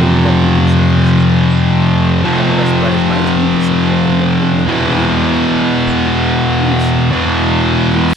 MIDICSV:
0, 0, Header, 1, 2, 480
1, 0, Start_track
1, 0, Tempo, 500000
1, 7809, End_track
2, 0, Start_track
2, 0, Title_t, "Distorted electric guitar"
2, 0, Program_c, 0, 30
2, 0, Note_on_c, 0, 41, 51
2, 0, Note_on_c, 0, 48, 54
2, 0, Note_on_c, 0, 53, 55
2, 2124, Note_off_c, 0, 41, 0
2, 2135, Note_off_c, 0, 48, 0
2, 2136, Note_on_c, 0, 41, 48
2, 2138, Note_off_c, 0, 53, 0
2, 2149, Note_on_c, 0, 48, 58
2, 2156, Note_on_c, 0, 53, 61
2, 4472, Note_off_c, 0, 41, 0
2, 4478, Note_off_c, 0, 48, 0
2, 4478, Note_on_c, 0, 40, 50
2, 4482, Note_off_c, 0, 53, 0
2, 4492, Note_on_c, 0, 47, 57
2, 4499, Note_on_c, 0, 52, 56
2, 6819, Note_off_c, 0, 40, 0
2, 6823, Note_on_c, 0, 40, 49
2, 6826, Note_off_c, 0, 47, 0
2, 6838, Note_on_c, 0, 47, 54
2, 6840, Note_off_c, 0, 52, 0
2, 6844, Note_on_c, 0, 52, 59
2, 7809, Note_off_c, 0, 40, 0
2, 7809, Note_off_c, 0, 47, 0
2, 7809, Note_off_c, 0, 52, 0
2, 7809, End_track
0, 0, End_of_file